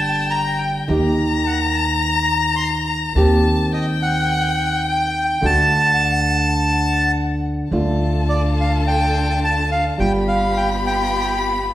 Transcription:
Already playing: upright bass G1, nylon-string guitar D3 G3 A#3 D4 A4, violin G5, bandoneon A5
0.31 bandoneon A#5
0.58 bandoneon G5
0.88 upright bass D#2, nylon-string guitar D#3 A#3 D#4 G4, violin A#5
1.47 bandoneon F#5
1.73 bandoneon A5
2.01 bandoneon A#5
2.56 bandoneon C6
2.86 bandoneon A#5
3.15 upright bass D#2, nylon-string guitar D#3 A#3 C4 G4, violin A5
3.72 bandoneon D#5, violin G5
4.02 bandoneon F#5
4.89 bandoneon G5
5.41 upright bass D2, nylon-string guitar D3 A3 D4 F#4, violin F#5
5.46 bandoneon A5
6.58 violin F#5
7.71 upright bass D2, nylon-string guitar D3 A3 D4 F4, string section D4 F4 A4, violin A5
8.29 bandoneon D5
8.61 bandoneon F5
8.87 bandoneon G5
9.44 bandoneon A5
9.72 bandoneon F5
9.98 upright bass G1, nylon-string guitar G3 B3 F4, string section B3 F4 G4, bandoneon G5, violin B5
10.28 bandoneon F5
10.57 bandoneon G5
10.87 bandoneon G5

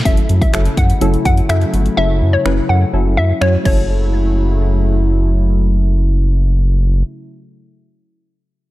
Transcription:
0.05 analog synth bass F#1, analog synth pad C#3 F#3 A3 E4, synth stab F#3 C#4 E4 A4, synth pluck E5, kick, closed hi-hat
0.17 closed hi-hat
0.29 analog synth bass F#2, closed hi-hat
0.42 synth pluck E5, kick, closed hi-hat
0.53 analog synth bass F#1, synth stab F#3 C#4 E4 A4, finger snap, closed hi-hat
0.65 closed hi-hat
0.77 analog synth bass F#2, synth pluck F#5, kick, closed hi-hat
0.90 closed hi-hat
1.01 analog synth bass F#1, synth stab F#3 C#4 E4 A4, closed hi-hat
1.14 closed hi-hat
1.25 analog synth bass F#2, synth pluck F#5, kick, closed hi-hat
1.37 closed hi-hat
1.49 analog synth bass F#2, synth stab F#3 C#4 E4 A4, synth pluck E5, finger snap, closed hi-hat
1.61 closed hi-hat
1.73 analog synth bass G1, closed hi-hat
1.86 closed hi-hat
1.97 analog synth bass F#1, synth stab F#3 C#4 E4 A4, synth pluck E5
2.21 analog synth bass F#2
2.33 synth pluck C#5
2.45 analog synth bass F#1, synth stab F#3 C#4 E4 B4, finger snap
2.69 analog synth bass F#2, synth pluck F#5
2.93 analog synth bass F#1, synth stab F#3 C#4 E4 A4
3.17 analog synth bass F#2, synth pluck E5
3.41 analog synth bass F#2, synth stab F#3 C#4 E4 F#4, synth pluck C#5, finger snap
3.64 analog synth bass F#1, analog synth pad C#3 F#3 A3 E4, synth stab F#3 C#4 E4 A4, synth pluck C#5, kick, crash

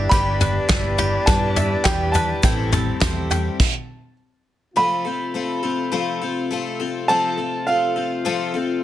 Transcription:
Already playing: felt piano G1 G2 G3 B3 E4 B4 E5, brass ensemble E3 G3 B3 G4, cello D4, twelve-string acoustic guitar E4 G4 B4, five-string banjo G4
0.09 fingered electric bass G1, twelve-string acoustic guitar G3 E4 G4 B4, five-string banjo G4, upright piano B5, kick, floor tom, shaker
0.41 twelve-string acoustic guitar E4 G4 B4, five-string banjo B4, floor tom, shaker
0.69 fingered electric bass G1, twelve-string acoustic guitar G3 E4 G4 B4, felt piano G3 B3 E4 B4 E5, five-string banjo E5, kick, snare, clap, floor tom, shaker
0.98 twelve-string acoustic guitar E4 G4 B4, five-string banjo G4, floor tom, shaker
1.26 fingered electric bass G2, twelve-string acoustic guitar G3 E4 G4 B4, felt piano G3 B3 E4 B4 E5, five-string banjo B4, upright piano A5, kick, floor tom, shaker
1.56 twelve-string acoustic guitar E4 G4 B4, five-string banjo E5, floor tom, shaker
1.84 fingered electric bass E2, felt piano G3 B3 E4 B4 D5, twelve-string acoustic guitar G3 G4 B4, five-string banjo G4, upright piano G5, kick, snare, clap, floor tom, shaker
2.12 twelve-string acoustic guitar E4 G4 B4, five-string banjo B4, upright piano A5, floor tom, shaker
2.43 felt piano A1 A2 G3 C4 E4 A4 E5, fingered electric bass A1, twelve-string acoustic guitar A2 E3 G3 C4 E4 A4, brass ensemble A3 C4, cello C4, five-string banjo G5, kick, floor tom, shaker
2.72 twelve-string acoustic guitar G3 C4 E4 A4, five-string banjo A4, floor tom, shaker
3.00 fingered electric bass E2, felt piano G3 C4 E4 A4 E5, twelve-string acoustic guitar G3 C4 E4 A4, five-string banjo C5, kick, snare, clap, floor tom, shaker
3.30 twelve-string acoustic guitar G3 C4 E4 A4, five-string banjo G5, floor tom, shaker
3.59 kick, crash
4.75 brass ensemble C3 F3 A3 F4, twelve-string acoustic guitar F3 A3 C4 F4 A4, upright piano B5
5.05 twelve-string acoustic guitar C4 F4 A4
5.34 twelve-string acoustic guitar A3 C4 F4 A4
5.63 twelve-string acoustic guitar C4 F4 A4
5.92 twelve-string acoustic guitar F3 A3 C4 F4 A4
6.21 twelve-string acoustic guitar C4 F4 A4
6.51 twelve-string acoustic guitar A3 C4 F4 A4
6.80 twelve-string acoustic guitar C4 F4 A4
7.08 twelve-string acoustic guitar F3 A3 C4 F4 A4, upright piano A5
7.38 twelve-string acoustic guitar C4 F4 A4
7.67 twelve-string acoustic guitar A3 C4 F4 A4, upright piano F5
7.96 twelve-string acoustic guitar C4 F4 A4
8.25 twelve-string acoustic guitar F3 A3 C4 F4 A4
8.54 twelve-string acoustic guitar C4 F4 A4

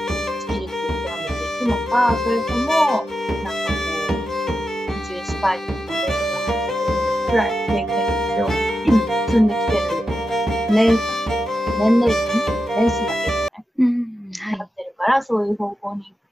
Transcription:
Already playing: viola da gamba G2
0.08 fiddle D5, frame drum
0.27 fiddle C5
0.48 fiddle A#4, frame drum
0.67 fiddle A#4
0.89 frame drum
1.07 fiddle E5, frame drum
1.27 viola da gamba G2, fiddle D5, frame drum
1.67 fiddle A#4, frame drum
1.88 fiddle C5, frame drum
2.09 frame drum
2.48 fiddle D5, frame drum
2.69 fiddle D5, frame drum
2.88 fiddle C5
3.08 fiddle A#4, frame drum
3.29 frame drum
3.47 fiddle E5
3.67 fiddle D5, frame drum
3.89 frame drum
4.08 fiddle A#4, frame drum
4.28 fiddle C5, frame drum
4.47 fiddle A#4, frame drum
4.67 fiddle A4
4.88 fiddle G4, frame drum
5.28 frame drum
5.49 frame drum
5.68 frame drum
5.88 lute E4, fiddle E5
6.08 viola da gamba G2, lute D4, fiddle D5, frame drum
6.21 lute D4
6.28 frame drum
6.33 lute D4
6.47 lute A#3, fiddle A#4, frame drum
6.68 lute C4, fiddle C5
6.88 frame drum
7.07 lute C4
7.27 lute A#3, fiddle A#4, frame drum
7.48 fiddle A4, frame drum
7.67 lute A#3, fiddle A#4, frame drum
7.88 lute A#3, fiddle A#4, frame drum
8.08 frame drum
8.28 lute A#3
8.48 lute A3, fiddle A4, frame drum
8.68 fiddle A#4, frame drum
8.87 lute C4, fiddle C5, frame drum
9.08 lute A#3, fiddle A#4, frame drum
9.28 fiddle A#4, frame drum
9.48 lute A#3, fiddle A#4
9.68 lute D4, fiddle D5, frame drum
9.88 lute C4, fiddle C5, frame drum
10.07 lute A#3, fiddle A#4, frame drum
10.27 lute A#3, fiddle A#4, frame drum
10.47 lute A#3, fiddle A#4, frame drum
10.67 lute E4, fiddle E5, frame drum
10.87 viola da gamba G2, lute D4, fiddle D5, frame drum
11.08 lute C4
11.26 lute A#3, fiddle A#4, frame drum
11.47 lute C4, fiddle C5, frame drum
11.67 frame drum
11.88 lute C4
12.07 lute D4, fiddle D5, frame drum
12.27 lute D4, fiddle D5, frame drum
12.47 fiddle C5, frame drum
12.68 lute A#3, fiddle A#4, frame drum
12.87 frame drum
13.07 lute E4, fiddle E5
13.27 lute D4, fiddle D5, frame drum

